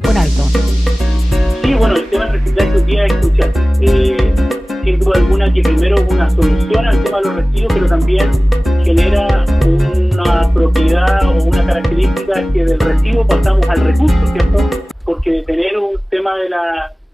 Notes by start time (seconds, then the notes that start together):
0.04 A#1 G#3 C#4 F4 A#4, kick, cross-stick, downlifter, low conga, shaker
0.22 shaker
0.36 low bongo
0.53 G#3 C#4 F4 A#4, cross-stick, low bongo, shaker
0.67 high bongo, shaker
0.87 cross-stick, shaker
0.99 A#1 A#3 D#4 F#4 C#5, high bongo, shaker
1.19 shaker
1.31 A#3 D#4 F#4 C#5, kick, low conga, shaker
1.50 shaker
1.63 G#1, kick, cross-stick, low conga
1.81 A#3 D#4 F#4 C#5, low bongo, shaker
1.95 cross-stick, high bongo, shaker
2.13 A#3 D#4 F#4 C#5, shaker
2.28 F#1
2.46 high bongo, shaker
2.59 G#1 G#3 D#4 F#4 C#5, kick, cross-stick, low conga, shaker
2.77 shaker
2.91 low bongo
3.09 G#3 D#4 F#4 C#5, cross-stick, low bongo, shaker
3.23 kick, high bongo, shaker
3.42 cross-stick, shaker
3.54 C#2 G#3 C#4 F4 C5, high bongo, shaker
3.74 shaker
3.86 G#3 C#4 F4 C5, kick, low conga, shaker
4.05 shaker
4.19 C2, kick, cross-stick, low conga
4.36 G#3 C#4 F4 C5, low bongo, shaker
4.50 cross-stick, high bongo, shaker
4.68 G#3 C#4 F4 C5, shaker
4.83 G#1
5.01 high bongo, shaker
5.14 A#1 G#3 C#4 F4 A#4, kick, cross-stick, low conga, shaker
5.32 shaker
5.46 low bongo
5.64 G#3 C#4 F4 A#4, cross-stick, low bongo, shaker
5.78 high bongo, shaker
5.97 cross-stick, shaker
6.09 A#1 F#3 C#4 D#4 A#4, high bongo, shaker
6.29 shaker
6.42 F#3 C#4 D#4 A#4, kick, low conga, shaker
6.60 shaker
6.74 G#1, kick, cross-stick, low conga
6.92 F#3 C#4 D#4 A#4, low bongo, shaker
7.06 cross-stick, high bongo, shaker
7.24 F#3 C#4 D#4 A#4, shaker
7.38 F#1
7.57 high bongo, shaker
7.70 G#1 F#3 C#4 D#4 G#4, kick, cross-stick, low conga, shaker
7.87 shaker
8.01 low bongo, shaker
8.19 F#3 C#4 D#4 G#4, cross-stick, low bongo, shaker
8.33 kick, high bongo, shaker
8.52 cross-stick, shaker
8.65 C#2 G#3 C#4 F4 C5, high bongo, shaker
8.85 shaker
8.97 G#3 C#4 F4 C5, kick, low conga, shaker
9.16 shaker
9.29 kick, cross-stick, low conga
9.47 C#2 G#3 C#4 F4 C5, low bongo, shaker
9.61 C#3, kick, cross-stick, high bongo, shaker
9.79 G#3 C#4 F4 C5, shaker
9.93 C#2, shaker
10.11 mid tom, high bongo, shaker
10.25 A#1 G#3 C#4 F4 A#4, kick, cross-stick, low conga, shaker
10.43 shaker
10.58 low bongo
10.74 G#3 C#4 F4 A#4, cross-stick, low bongo, shaker
10.88 high bongo, shaker
11.07 cross-stick, shaker
11.20 A#1 F#3 C#4 D#4 A#4, high bongo, shaker
11.40 shaker
11.52 F#3 C#4 D#4 A#4, kick, low conga, shaker
11.71 shaker
11.84 G#1, kick, cross-stick, low conga
12.02 F#3 C#4 D#4 A#4, low bongo, shaker
12.17 cross-stick, high bongo, shaker
12.34 F#3 C#4 D#4 A#4, shaker
12.49 F#1
12.67 high bongo, shaker
12.80 G#1 F#3 C#4 D#4 G#4, kick, cross-stick, low conga, shaker
12.98 shaker
13.13 low bongo
13.30 F#3 C#4 D#4 G#4, cross-stick, low bongo, shaker
13.44 kick, high bongo, shaker
13.63 cross-stick, shaker
13.75 C#2 F3 C4 C#4 G#4, high bongo, shaker
13.95 shaker
14.08 F3 C4 C#4 G#4, kick, low conga, shaker
14.26 shaker
14.40 C2, kick, cross-stick, low conga
14.57 F3 C4 C#4 G#4, low bongo, shaker
14.72 cross-stick, high bongo, shaker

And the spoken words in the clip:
por alto. Sí, bueno, el tema del reciclaje hoy día es crucial. Eh, sin duda alguna que primero una solución al tema de los residuos, pero también genera una propiedad o una característica que del residuo pasamos al recurso, ¿cierto? Porque de tener un tema de la